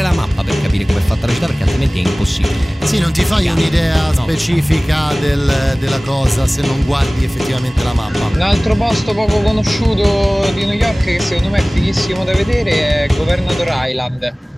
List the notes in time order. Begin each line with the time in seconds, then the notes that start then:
0.11 G1, kick, snare, ride
0.31 A1, kick, ride
0.49 D2, snare, ride
0.69 A1, kick, ride
0.89 E1, kick, snare, ride
1.08 A1, kick, ride
1.26 A1, snare, ride
1.45 D2, ride
1.66 A1, kick, snare, ride
1.85 A1, kick, ride
2.02 A1, snare, ride
2.24 A1, kick, ride
2.43 A1, kick, snare, ride
2.62 kick, ride
2.80 D2, snare, ride
3.00 ride
3.19 G1, kick, snare, ride
3.38 A1, kick, ride
3.56 D2, snare, ride
3.76 A1, kick, ride
3.94 E1, kick, snare, ride
4.13 A1, kick, ride
4.32 A1, snare
4.51 D2, floor tom
4.71 A1, kick, snare, ride
4.90 A1, kick, ride
5.10 A1, snare, ride
5.29 A1, kick, ride
5.48 A1, kick, snare, ride
5.67 A1, kick, ride
5.86 A1, snare, ride
6.06 ride
6.24 A1, kick, snare, ride
6.44 A1, kick, ride
6.62 A1, snare, ride
6.81 A1, kick, ride
7.00 A1, kick, snare, ride
7.20 A1, kick, ride
7.39 A1, snare, ride
7.58 ride
7.76 A1, kick, snare, ride
7.95 A1, kick, ride
8.14 A1, snare, ride
8.34 A1, kick, ride
8.52 A1, kick, snare, ride
8.71 A1, kick, ride
8.90 A1, snare, ride
9.09 ride
9.28 A1, kick, snare, ride
9.47 A1, kick, ride
9.66 A1, snare, ride
9.85 A1, kick, ride
10.04 A1, kick, snare, ride
10.23 A1, kick, ride
10.42 A1, snare, ride
10.61 ride
10.80 A1, kick, snare, crash
11.00 A1, kick, ride
11.19 A1, snare, ride
11.38 A1, kick, ride
11.58 A1, kick, snare, ride
11.77 A1, kick, ride
11.96 A1, snare, ride
12.16 ride
12.34 A1, kick, snare, ride
12.52 A1, kick, ride
12.70 A1, snare, ride
12.90 A1, kick, ride
13.09 A1, kick, snare, ride
13.29 A1, kick, ride
13.48 A1, snare, ride
13.68 ride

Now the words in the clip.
la mappa per capire com'è fatta la città, perché altrimenti è impossibile. Sì, non ti fai un'idea No. specifica del- della cosa se non guardi effettivamente la mappa. Un altro posto poco conosciuto di New York che secondo me è fighissimo da vedere è Governor Island,